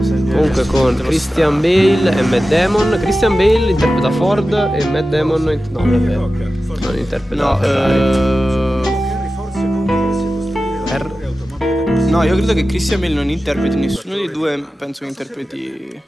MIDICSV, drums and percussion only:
0, 0, Header, 1, 2, 480
1, 0, Start_track
1, 0, Key_signature, 0, "major"
1, 0, Tempo, 1010101
1, 1795, Time_signature, 4, 2, 24, 8
1, 6635, End_track
2, 0, Start_track
2, 0, Title_t, "Drums"
2, 355, Note_on_c, 9, 25, 33
2, 355, Note_on_c, 9, 38, 44
2, 355, Note_on_c, 9, 44, 51
2, 403, Note_off_c, 9, 38, 0
2, 403, Note_off_c, 9, 44, 0
2, 841, Note_off_c, 9, 25, 0
2, 841, Note_on_c, 9, 25, 41
2, 1319, Note_off_c, 9, 25, 0
2, 1319, Note_on_c, 9, 25, 32
2, 1319, Note_on_c, 9, 38, 42
2, 1319, Note_on_c, 9, 44, 49
2, 1366, Note_off_c, 9, 38, 0
2, 1366, Note_off_c, 9, 44, 0
2, 1794, Note_off_c, 9, 25, 0
2, 1794, Note_on_c, 9, 25, 44
2, 1794, Note_on_c, 9, 38, 31
2, 1842, Note_off_c, 9, 38, 0
2, 2279, Note_off_c, 9, 25, 0
2, 2279, Note_on_c, 9, 25, 37
2, 2279, Note_on_c, 9, 38, 46
2, 2279, Note_on_c, 9, 44, 52
2, 2326, Note_off_c, 9, 38, 0
2, 2326, Note_off_c, 9, 44, 0
2, 2753, Note_off_c, 9, 25, 0
2, 2753, Note_on_c, 9, 25, 36
2, 3239, Note_off_c, 9, 25, 0
2, 3239, Note_on_c, 9, 25, 31
2, 3239, Note_on_c, 9, 38, 45
2, 3239, Note_on_c, 9, 44, 44
2, 3286, Note_off_c, 9, 38, 0
2, 3286, Note_off_c, 9, 44, 0
2, 3718, Note_off_c, 9, 25, 0
2, 3718, Note_on_c, 9, 25, 31
2, 4198, Note_off_c, 9, 25, 0
2, 4198, Note_on_c, 9, 25, 28
2, 4198, Note_on_c, 9, 38, 36
2, 4198, Note_on_c, 9, 44, 43
2, 4246, Note_off_c, 9, 38, 0
2, 4246, Note_off_c, 9, 44, 0
2, 4677, Note_off_c, 9, 25, 0
2, 4677, Note_on_c, 9, 25, 33
2, 5161, Note_off_c, 9, 25, 0
2, 5161, Note_on_c, 9, 25, 32
2, 5161, Note_on_c, 9, 38, 38
2, 5161, Note_on_c, 9, 44, 50
2, 5209, Note_off_c, 9, 38, 0
2, 5209, Note_off_c, 9, 44, 0
2, 5639, Note_off_c, 9, 25, 0
2, 5639, Note_on_c, 9, 25, 37
2, 6122, Note_off_c, 9, 25, 0
2, 6122, Note_on_c, 9, 25, 31
2, 6122, Note_on_c, 9, 38, 37
2, 6122, Note_on_c, 9, 44, 41
2, 6170, Note_off_c, 9, 38, 0
2, 6170, Note_off_c, 9, 44, 0
2, 6603, Note_off_c, 9, 25, 0
2, 6603, Note_on_c, 9, 25, 32
2, 6635, Note_off_c, 9, 25, 0
2, 6635, End_track
0, 0, End_of_file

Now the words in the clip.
Comunque con Christian Bale e Matt Damon. Christian Bale interpreta Ford e Matt Damon int- no, non è vero. Non interpreta No, Ferrari. eh, Temo che Harry Ford II volesse costruire la R- no, io credo che Christian Bale non interpreti nessuno dei due, penso che interpreti...